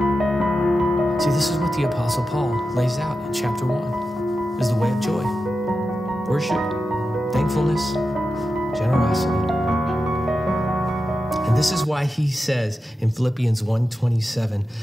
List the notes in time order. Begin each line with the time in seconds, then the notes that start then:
Already playing: C#2 F4
0.00 B5
0.20 D#5
0.40 F3 B5
0.61 F4
0.80 B5
0.99 D#5
1.19 D#4 B5
1.42 F4
1.62 B5
1.84 D#5
2.08 B5
2.31 F4
2.53 B5
2.77 D#5
3.01 B5
3.24 F4
3.45 B5
3.69 D#5
3.93 B5
4.16 F4
4.38 B5
4.61 D#5
4.81 G#2 A#5
5.04 F#4
5.24 A#5
5.45 B4
5.67 F#3 A#5
5.89 F#4
6.08 A#5
6.28 B4
6.49 D#4 F#5 A#5 B5
6.56 D#6 A#6
6.70 F#4
6.91 A#5
7.14 B4
7.34 C#2 B5
7.56 F4
7.75 B5
7.95 D#5
8.15 D#4 B5
8.35 F4
8.56 B5
8.73 D#5
8.93 D#2 F#3 C#4 C#6
9.10 F#4
9.29 C#6
9.49 F5
9.67 D#2 C#6
9.89 F#4
10.06 C#6
10.28 D#5
10.47 F#3 C#6
10.68 F#4
10.88 C#6
11.08 D#5
11.31 D#4 C#6
11.52 F#4
11.73 C#6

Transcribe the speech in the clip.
See, this is what the Apostle Paul lays out in chapter 1 is the way of joy. Worship, thankfulness, generosity. And this is why he says in Philippians 1:27,